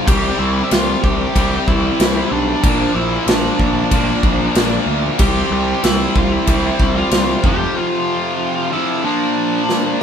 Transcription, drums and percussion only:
0.08 kick, crash
0.71 snare, crash
1.04 kick
1.36 kick, crash
1.68 kick
2.00 snare, crash
2.64 kick, crash
3.28 snare, crash
3.59 kick
3.91 kick, crash
4.23 kick
4.55 snare, crash
5.19 kick, crash
5.84 snare, crash
6.16 kick
6.47 kick, crash
6.80 kick
7.11 snare, crash
7.44 kick
9.69 snare

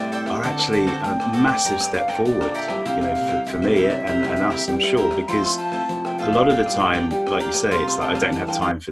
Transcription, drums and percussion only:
0.12 closed hi-hat
0.26 kick, cross-stick
0.43 kick, closed hi-hat
0.59 cross-stick
0.73 closed hi-hat
0.87 kick, cross-stick
1.04 kick, closed hi-hat
1.20 cross-stick
1.33 closed hi-hat
1.48 kick, cross-stick, closed hi-hat
1.65 kick, closed hi-hat
1.81 cross-stick
1.94 closed hi-hat
2.08 kick, cross-stick
2.25 kick, closed hi-hat
2.41 cross-stick
2.54 closed hi-hat
2.68 kick, cross-stick
2.86 kick, closed hi-hat
3.01 cross-stick, closed hi-hat
3.15 closed hi-hat
3.29 kick, cross-stick, closed hi-hat
3.47 kick, closed hi-hat
3.62 cross-stick
3.76 closed hi-hat
3.90 kick, cross-stick, closed hi-hat
4.07 kick, closed hi-hat
4.23 cross-stick
4.36 closed hi-hat
4.50 kick, cross-stick
4.67 kick, closed hi-hat
4.83 cross-stick
4.97 closed hi-hat
5.11 kick, cross-stick
5.28 kick, closed hi-hat
5.44 cross-stick
5.58 closed hi-hat
5.72 kick, cross-stick
5.89 kick, closed hi-hat
6.05 cross-stick
6.18 closed hi-hat
6.33 kick, cross-stick, closed hi-hat
6.50 kick, closed hi-hat
6.66 cross-stick
6.79 closed hi-hat
6.93 kick, cross-stick
7.11 kick, closed hi-hat
7.27 cross-stick
7.40 closed hi-hat
7.54 kick, cross-stick
7.71 kick, closed hi-hat
7.88 cross-stick, closed hi-hat
8.01 closed hi-hat
8.15 kick, cross-stick, closed hi-hat
8.32 kick, closed hi-hat
8.48 cross-stick
8.62 closed hi-hat

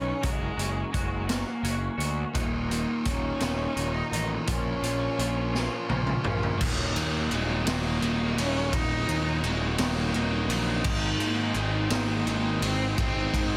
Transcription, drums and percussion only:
0.23 kick, closed hi-hat
0.59 closed hi-hat
0.94 kick, closed hi-hat
1.29 snare, closed hi-hat
1.64 closed hi-hat
2.00 closed hi-hat
2.35 kick, closed hi-hat
2.71 closed hi-hat
3.05 kick, closed hi-hat
3.40 snare, closed hi-hat
3.77 closed hi-hat
4.13 closed hi-hat
4.47 kick, closed hi-hat
4.83 closed hi-hat
5.19 closed hi-hat
5.55 snare
5.90 high tom
6.07 mid tom
6.24 mid tom
6.43 floor tom
6.61 kick, crash
6.96 ride
7.31 ride
7.67 snare, ride
8.02 ride
8.38 ride
8.73 kick, ride
9.09 ride
9.44 ride
9.78 snare, ride
10.14 ride
10.50 ride
10.84 kick, crash
11.20 ride
11.54 ride
11.90 snare, ride
12.27 ride
12.62 ride
12.98 kick, ride
13.34 kick, ride

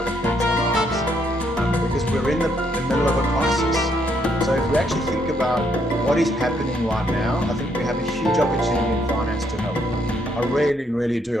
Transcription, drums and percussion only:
0.07 cowbell, high conga, low agogo, short guiro, claves, maracas
0.24 high conga, short guiro, maracas
0.40 cowbell, high conga, low agogo, long guiro, maracas
0.57 high conga, low agogo, claves, maracas
0.74 cowbell, high conga, low timbale, short guiro, maracas
0.90 high conga, low agogo, short guiro, maracas
1.07 cowbell, high conga, low agogo, long guiro, claves, maracas
1.24 high conga, maracas
1.40 cowbell, high conga, low agogo, short guiro, maracas
1.57 cowbell, high conga, low agogo, short guiro, maracas
1.73 cowbell, high conga, low conga, low agogo, long guiro, claves, maracas
1.91 high conga, low conga, maracas
2.07 cowbell, high conga, low agogo, short guiro, maracas
2.24 cowbell, high conga, short guiro, maracas
2.41 cowbell, high conga, low agogo, long guiro, claves, maracas
2.57 high conga, maracas
2.74 cowbell, high conga, low agogo, short guiro, claves, maracas
2.91 high conga, short guiro, maracas
3.08 cowbell, high conga, low agogo, long guiro, maracas
3.24 high conga, low agogo, claves, maracas
3.40 cowbell, high conga, low timbale, short guiro, maracas
3.57 low agogo, short guiro, maracas
3.74 cowbell, high conga, low agogo, long guiro, claves, maracas
3.91 high conga, maracas
4.07 cowbell, high conga, low agogo, short guiro, maracas
4.24 cowbell, high bongo, high conga, low agogo, short guiro, maracas
4.41 cowbell, high bongo, high conga, low agogo, long guiro, claves, maracas
4.58 low bongo, high timbale, maracas
4.69 low timbale
4.74 cowbell, low bongo, low conga, low agogo, short guiro, maracas
4.80 low timbale
4.91 cowbell, low bongo, low conga, low timbale, short guiro, maracas
5.07 cowbell, high conga, low agogo, long guiro, claves
5.24 high conga
5.40 cowbell, high conga, low agogo, short guiro, claves
5.57 high conga, short guiro
5.73 cowbell, high conga, low agogo, long guiro
5.90 high conga, low agogo, claves
6.07 cowbell, high conga, low timbale, short guiro
6.23 high conga, low agogo, short guiro
6.40 cowbell, high conga, low agogo, long guiro, claves
6.57 high conga
6.74 cowbell, high conga, low agogo, short guiro
6.91 cowbell, high conga, low agogo, short guiro
7.07 cowbell, high conga, low conga, low agogo, long guiro, claves
7.24 high conga, low conga
7.41 cowbell, high conga, low agogo, short guiro
7.58 cowbell, high conga, short guiro
7.75 cowbell, high conga, low agogo, long guiro, claves
7.92 high conga
8.08 cowbell, high conga, low agogo, short guiro, claves
8.25 high conga, short guiro
8.41 cowbell, high conga, low agogo, long guiro
8.59 high conga, low agogo, claves
8.75 cowbell, high conga, short guiro
8.92 high conga, low agogo, short guiro
9.09 cowbell, high conga, low agogo, long guiro, claves
9.26 high conga
9.42 cowbell, high conga, high timbale, low agogo, short guiro
9.59 cowbell, high conga, low agogo, short guiro
9.75 cowbell, high conga, low conga, high timbale, low agogo, long guiro, claves
9.92 high conga, low conga, low timbale
10.08 cowbell, high conga, low timbale, low agogo, short guiro
10.25 cowbell, high conga, low timbale, short guiro
10.42 cowbell, high conga, low agogo, long guiro, claves
10.59 high conga

